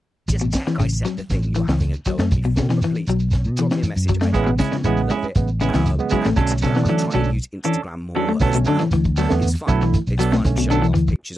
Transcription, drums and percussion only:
0.28 kick, closed hi-hat, shekere
0.41 shekere
0.54 kick, snare, closed hi-hat, shekere
0.67 snare, shekere
0.79 closed hi-hat, shekere
0.92 shekere
1.05 snare, closed hi-hat, shekere
1.18 shekere
1.30 kick, snare, closed hi-hat, shekere
1.43 shekere
1.55 closed hi-hat, shekere
1.67 snare, closed hi-hat, shekere
1.80 closed hi-hat, shekere
1.94 shekere
2.05 kick, closed hi-hat, shekere
2.19 snare, closed hi-hat, shekere
2.31 kick, closed hi-hat, shekere
2.44 shekere
2.56 kick, snare, closed hi-hat, shekere
2.69 snare, shekere
2.82 snare, closed hi-hat, shekere
2.95 shekere
3.07 closed hi-hat, shekere
3.19 shekere
3.31 kick, snare, closed hi-hat, shekere
3.44 shekere
3.57 closed hi-hat, shekere
3.70 snare, closed hi-hat, shekere
3.83 closed hi-hat, shekere
3.96 shekere
4.08 kick, closed hi-hat, shekere
4.21 snare, closed hi-hat, shekere
4.34 kick, closed hi-hat, shekere
4.47 shekere
4.59 kick, snare, closed hi-hat, shekere
4.72 snare, shekere
4.84 closed hi-hat, shekere
4.97 shekere
5.10 closed hi-hat, shekere
5.23 shekere
5.35 kick, closed hi-hat, shekere
5.48 shekere
5.61 closed hi-hat, shekere
5.73 snare, closed hi-hat, shekere
5.86 closed hi-hat, shekere
5.99 shekere
6.10 kick, closed hi-hat, shekere
6.24 snare, closed hi-hat, shekere
6.36 kick, closed hi-hat, shekere
6.49 snare, shekere
6.62 kick, snare, closed hi-hat, shekere
6.74 snare, shekere
6.85 closed hi-hat, shekere
6.99 snare, shekere
7.11 closed hi-hat, shekere
7.24 shekere
8.40 kick, closed hi-hat, shekere
8.52 closed hi-hat, shekere
8.65 closed hi-hat, shekere
8.79 snare, closed hi-hat, shekere
8.91 closed hi-hat, shekere
9.04 kick, closed hi-hat, shekere
9.17 open hi-hat, shekere
9.30 snare, closed hi-hat, shekere
9.42 closed hi-hat, shekere
9.55 shekere
9.68 kick, closed hi-hat, shekere
9.81 snare, shekere
9.94 kick, closed hi-hat, shekere
10.07 closed hi-hat, shekere
10.19 closed hi-hat, shekere
10.32 snare, shekere
10.44 kick, closed hi-hat, shekere
10.57 closed hi-hat, shekere
10.70 closed hi-hat, shekere
10.83 closed hi-hat, shekere
10.95 closed hi-hat, shekere
11.07 kick, shekere

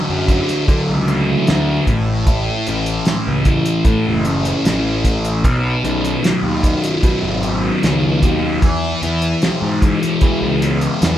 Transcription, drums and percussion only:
0.28 kick, closed hi-hat
0.49 snare, closed hi-hat
0.68 kick, closed hi-hat
1.08 closed hi-hat
1.47 snare, closed hi-hat
1.87 kick, closed hi-hat
2.27 kick, closed hi-hat
2.67 closed hi-hat
2.86 closed hi-hat
3.05 snare, closed hi-hat
3.45 kick, closed hi-hat
3.66 closed hi-hat
3.85 kick, closed hi-hat
4.25 closed hi-hat
4.45 closed hi-hat
4.65 snare, closed hi-hat
5.04 kick, closed hi-hat
5.25 closed hi-hat
5.44 kick, closed hi-hat
5.85 closed hi-hat
6.05 closed hi-hat
6.24 snare, closed hi-hat
6.63 kick, closed hi-hat
6.84 closed hi-hat
7.03 kick, closed hi-hat
7.43 closed hi-hat
7.83 snare, closed hi-hat
8.22 kick, closed hi-hat
8.62 kick, closed hi-hat
9.03 closed hi-hat
9.22 closed hi-hat
9.42 snare, closed hi-hat
9.82 kick, closed hi-hat
10.03 snare, closed hi-hat
10.21 kick, closed hi-hat
10.62 closed hi-hat
10.81 closed hi-hat
11.02 snare, closed hi-hat

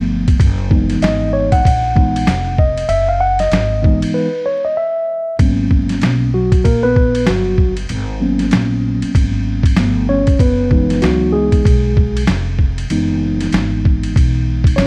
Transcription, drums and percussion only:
0.28 kick, ride
0.40 kick, ride
0.71 kick
0.90 snare, ride
1.02 snare, hi-hat pedal, ride
1.52 kick, ride
1.65 kick, ride
1.96 kick
2.16 ride
2.27 snare, hi-hat pedal, ride
2.58 kick
2.77 ride
2.89 ride
3.39 snare, ride
3.52 snare, hi-hat pedal, ride
3.84 kick
4.02 ride
5.39 kick, ride
5.71 kick
5.89 snare, ride
6.01 snare, hi-hat pedal, ride
6.52 kick, ride
6.65 kick, ride
6.96 kick
7.15 ride
7.27 snare, hi-hat pedal, ride
7.58 kick
7.77 ride
7.89 ride
8.39 snare, ride
8.51 snare, hi-hat pedal, ride
9.02 ride
9.15 kick, ride
9.63 kick, ride
9.76 snare, hi-hat pedal, ride
10.27 kick, ride
10.39 kick, ride
10.71 kick
10.90 snare, ride
11.02 snare, hi-hat pedal, ride
11.52 kick, ride
11.65 kick, ride
11.97 kick
12.17 ride
12.27 snare, hi-hat pedal, ride
12.59 kick
12.78 ride
12.90 ride
13.40 snare, ride
13.52 snare, hi-hat pedal, ride
13.85 kick
14.03 ride
14.16 kick, ride
14.64 kick, ride
14.78 snare, hi-hat pedal, ride

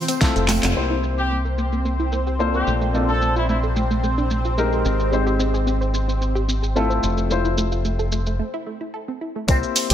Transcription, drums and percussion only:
0.08 closed hi-hat, tambourine, shaker
0.21 kick, snare, closed hi-hat, tambourine, shaker
0.36 closed hi-hat, shaker
0.49 clap, open hi-hat, tambourine, high conga, shaker
0.63 clap, closed hi-hat, tambourine, shaker
0.76 shaker
0.91 shaker
1.03 shaker
1.18 shaker
1.31 shaker
1.45 shaker
1.58 shaker
1.73 shaker
1.85 shaker
2.00 shaker
2.12 shaker
2.27 shaker
2.40 shaker
2.54 shaker
2.67 shaker
2.81 shaker
2.94 shaker
3.09 shaker
3.22 shaker
3.36 shaker
3.49 shaker
3.63 shaker
3.76 shaker
3.91 shaker
4.04 shaker
4.18 shaker
4.31 shaker
4.45 shaker
4.58 shaker
4.73 shaker
4.85 shaker
5.00 shaker
5.13 shaker
5.27 shaker
5.40 shaker
5.54 shaker
5.67 shaker
5.82 shaker
5.94 shaker
6.09 shaker
6.22 shaker
6.36 shaker
6.49 shaker
6.63 shaker
6.76 shaker
6.91 shaker
7.03 shaker
7.18 shaker
7.31 shaker
7.45 shaker
7.58 shaker
7.72 shaker
7.85 shaker
7.99 shaker
8.12 shaker
8.27 shaker
9.48 kick, closed hi-hat, tambourine, shaker
9.63 shaker
9.76 open hi-hat, tambourine, shaker
9.90 closed hi-hat, tambourine, shaker

